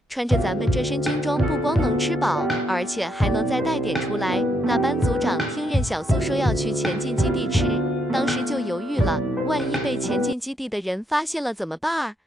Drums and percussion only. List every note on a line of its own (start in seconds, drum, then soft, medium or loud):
0.31 kick loud
0.67 kick medium
1.06 cross-stick medium
1.40 kick medium
1.76 kick medium
2.50 cross-stick loud
3.20 kick loud
3.95 cross-stick loud
5.02 kick medium
5.39 cross-stick loud
5.74 kick medium
6.10 kick loud
6.46 kick medium
6.85 cross-stick loud
7.18 kick medium
7.54 kick medium
8.29 cross-stick loud
8.99 kick loud
9.60 cross-stick soft
9.74 cross-stick loud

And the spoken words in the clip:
穿着咱们这身军装，不光能吃饱，而且还能再带点出来。”那班组长听任小素说要去前进基地吃，当时就犹豫了。万一被前进基地的人发现了怎么办？